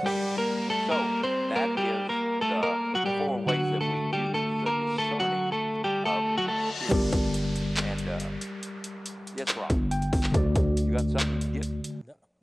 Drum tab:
CC |----------------|----------------|----------------|----------------|
HH |----------------|----------------|----------------|----------------|
CP |----------------|----------------|----------------|----------------|
BD |----------------|----------------|----------------|----------------|

CC |x---------------|----------------|----------------|
HH |x-x-x-x-x-x-x-x-|x-x-x-xxx-x-xxo-|x-x-x-x-x-x-x-x-|
CP |--------x-------|--------x------x|--------x-------|
BD |o-o-------------|----------o---o-|o-o-------------|